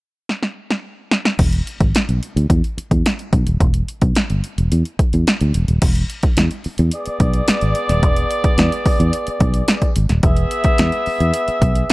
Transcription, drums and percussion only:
0.29 snare soft
0.43 snare medium
0.71 snare medium
1.11 snare medium
1.25 snare medium
1.39 kick loud
1.39 crash medium
1.53 closed hi-hat medium
1.67 closed hi-hat medium
1.80 kick medium
1.80 closed hi-hat soft
1.95 snare loud
1.95 closed hi-hat medium
2.09 closed hi-hat soft
2.23 closed hi-hat medium
2.37 closed hi-hat soft
2.50 kick medium
2.50 closed hi-hat medium
2.64 closed hi-hat soft
2.78 closed hi-hat medium
2.91 kick medium
2.91 closed hi-hat medium
3.06 snare loud
3.06 closed hi-hat medium
3.19 closed hi-hat soft
3.33 kick medium
3.33 closed hi-hat medium
3.47 closed hi-hat medium
3.60 kick loud
3.60 closed hi-hat medium
3.74 closed hi-hat medium
3.88 closed hi-hat medium
4.02 kick medium
4.02 closed hi-hat medium
4.15 snare loud
4.15 closed hi-hat medium
4.30 closed hi-hat soft
4.44 closed hi-hat medium
4.58 closed hi-hat soft
4.72 closed hi-hat medium
4.85 closed hi-hat soft
4.99 kick medium
4.99 closed hi-hat medium
5.13 closed hi-hat medium
5.27 snare loud
5.27 closed hi-hat medium
5.41 closed hi-hat soft
5.54 closed hi-hat medium
5.68 closed hi-hat medium
5.82 kick loud
5.82 closed hi-hat medium
5.82 crash medium
5.95 closed hi-hat medium
6.10 closed hi-hat medium
6.23 kick medium
6.23 closed hi-hat medium
6.37 snare loud
6.37 closed hi-hat medium
6.51 closed hi-hat soft
6.64 open hi-hat medium
6.78 closed hi-hat soft
6.91 closed hi-hat medium
7.06 closed hi-hat medium
7.20 kick medium
7.20 closed hi-hat medium
7.34 closed hi-hat medium
7.48 snare loud
7.48 closed hi-hat loud
7.61 closed hi-hat soft
7.75 closed hi-hat medium
7.89 snare soft
7.89 closed hi-hat medium
8.03 kick loud
8.03 closed hi-hat medium
8.16 closed hi-hat medium
8.31 closed hi-hat medium
8.44 kick loud
8.44 closed hi-hat medium
8.58 snare loud
8.58 closed hi-hat medium
8.72 closed hi-hat soft
8.86 kick medium
8.86 open hi-hat medium
9.00 closed hi-hat medium
9.13 closed hi-hat medium
9.27 closed hi-hat soft
9.40 kick loud
9.40 closed hi-hat medium
9.54 closed hi-hat medium
9.68 snare loud
9.68 closed hi-hat medium
9.82 kick medium
9.82 closed hi-hat soft
9.96 closed hi-hat medium
10.09 snare soft
10.09 closed hi-hat medium
10.23 kick loud
10.23 closed hi-hat medium
10.37 closed hi-hat medium
10.51 closed hi-hat medium
10.64 kick medium
10.64 closed hi-hat medium
10.78 snare loud
10.78 closed hi-hat medium
10.92 closed hi-hat soft
11.06 open hi-hat medium
11.20 closed hi-hat medium
11.34 closed hi-hat loud
11.48 closed hi-hat soft
11.62 kick medium
11.62 closed hi-hat medium
11.75 closed hi-hat medium

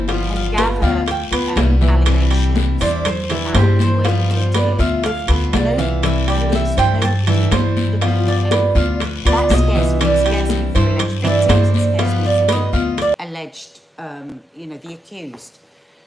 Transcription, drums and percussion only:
0.08 high bongo medium
0.08 high timbale medium
0.08 long guiro medium
0.33 high bongo soft
0.33 high conga soft
0.57 high bongo medium
0.57 high conga medium
0.57 high timbale medium
0.57 low timbale medium
0.57 short guiro medium
0.82 high bongo soft
0.82 high conga soft
0.82 short guiro medium
1.06 high bongo medium
1.06 high conga soft
1.06 high timbale medium
1.06 long guiro medium
1.33 high bongo soft
1.33 high conga soft
1.33 high timbale loud
1.56 high bongo medium
1.56 low bongo medium
1.56 high conga medium
1.56 high timbale medium
1.56 low timbale medium
1.56 short guiro medium
1.81 high conga medium
1.81 short guiro medium
2.06 high bongo medium
2.06 high conga soft
2.06 high timbale medium
2.06 long guiro medium
2.31 high conga soft
2.31 high timbale medium
2.56 high bongo medium
2.56 high conga medium
2.56 low timbale medium
2.56 short guiro medium
2.81 high conga soft
2.81 high timbale medium
2.81 short guiro medium
3.05 high bongo medium
3.05 high conga soft
3.05 low conga medium
3.05 high timbale medium
3.05 long guiro medium
3.30 high conga soft
3.30 high timbale medium
3.54 high bongo medium
3.54 low bongo medium
3.54 high conga medium
3.54 high timbale loud
3.54 low timbale medium
3.54 short guiro medium
3.79 high conga medium
3.79 short guiro medium
4.04 high bongo medium
4.04 high conga soft
4.04 high timbale medium
4.04 long guiro medium
4.29 high bongo soft
4.29 high conga soft
4.54 high bongo medium
4.54 high conga medium
4.54 high timbale medium
4.54 low timbale medium
4.54 short guiro medium
4.79 high bongo soft
4.79 high conga soft
4.79 short guiro medium
5.04 high bongo medium
5.04 high conga soft
5.04 high timbale medium
5.04 long guiro medium
5.28 high conga soft
5.28 high timbale medium
5.53 high bongo medium
5.53 low bongo medium
5.53 high conga medium
5.53 high timbale medium
5.53 low timbale medium
5.53 short guiro medium
5.78 short guiro medium
6.03 high bongo medium
6.03 high conga soft
6.03 high timbale loud
6.03 long guiro medium
6.28 high conga soft
6.28 high timbale medium
6.52 high bongo medium
6.52 high conga medium
6.52 low timbale medium
6.52 short guiro medium
6.78 high timbale medium
6.78 short guiro medium
7.02 high bongo medium
7.02 high conga soft
7.02 low conga medium
7.02 high timbale medium
7.02 long guiro medium
7.27 high conga soft
7.27 low conga medium
7.27 high timbale medium
7.52 high bongo medium
7.52 low bongo medium
7.52 high conga medium
7.52 high timbale medium
7.52 low timbale medium
7.52 short guiro medium
7.77 high conga medium
7.77 short guiro medium
8.01 high bongo medium
8.01 high timbale medium
8.01 long guiro medium
8.27 high bongo soft
8.27 high conga soft
8.51 high bongo medium
8.51 high conga medium
8.51 high timbale medium
8.51 low timbale medium
8.51 short guiro medium
8.76 high bongo soft
8.76 high conga soft
8.76 short guiro medium
9.00 high bongo medium
9.00 high conga soft
9.00 high timbale medium
9.00 long guiro medium
9.26 high bongo soft
9.26 high conga soft
9.26 high timbale loud
9.50 high bongo medium
9.50 low bongo medium
9.50 high conga medium
9.50 high timbale medium
9.50 low timbale medium
9.50 short guiro medium
9.75 short guiro medium
10.00 high bongo medium
10.00 high conga soft
10.00 high timbale medium
10.00 long guiro medium
10.25 high conga soft
10.25 high timbale medium
10.49 high bongo medium
10.49 high conga medium
10.49 low timbale medium
10.49 short guiro medium
10.75 high conga soft
10.75 high timbale medium
10.75 short guiro medium
10.99 high bongo medium
10.99 high conga soft
10.99 low conga medium
10.99 high timbale medium
10.99 long guiro medium
11.25 high conga soft
11.25 low conga medium
11.25 high timbale medium
11.49 high bongo medium
11.49 low bongo medium
11.49 high conga medium
11.49 high timbale medium
11.49 low timbale medium
11.49 short guiro medium
11.74 high conga medium
11.74 short guiro medium
11.99 high bongo medium
11.99 high timbale medium
11.99 long guiro medium
12.24 high bongo soft
12.24 high conga soft
12.48 high bongo medium
12.48 high conga medium
12.48 high timbale medium
12.48 low timbale medium
12.48 short guiro medium
12.73 high bongo soft
12.73 high conga soft
12.73 short guiro medium
12.98 high bongo medium
12.98 high conga soft
12.98 high timbale medium
12.98 long guiro medium

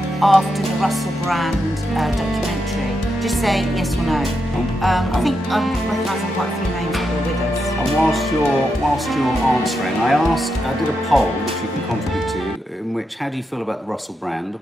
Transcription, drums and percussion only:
0.03 ride soft
0.34 ride medium
0.64 snare loud
0.64 ride medium
0.93 ride soft
1.23 ride medium
1.53 kick loud
1.53 ride medium
1.83 ride soft
2.13 kick loud
2.13 ride medium
2.43 snare loud
2.43 ride medium
2.73 ride soft
3.03 kick medium
3.03 ride medium
3.33 kick loud
3.33 ride medium
3.63 ride soft
3.93 kick loud
3.93 ride medium
4.24 snare medium
4.54 high tom medium
4.69 mid tom medium
4.84 mid tom medium
5.14 kick loud
5.14 ride medium
5.44 ride soft
5.74 kick loud
5.74 snare soft
5.74 ride medium
6.05 snare loud
6.05 ride medium
6.35 ride soft
6.65 kick medium
6.65 ride medium
6.95 kick loud
6.95 ride medium
7.25 ride soft
7.56 ride medium
7.86 snare loud
7.86 ride medium
8.16 ride soft
8.45 ride medium
8.75 kick loud
8.75 ride medium
9.05 ride soft
9.35 kick loud
9.35 snare soft
9.35 ride medium
9.66 snare loud
9.66 ride medium
9.95 ride soft
10.25 kick loud
10.25 ride medium
10.55 kick loud
10.55 ride medium
10.86 ride soft
11.16 kick loud
11.16 snare soft
11.16 ride medium
11.46 snare medium
11.76 high tom medium
11.91 mid tom medium
12.06 mid tom loud
12.22 floor tom medium

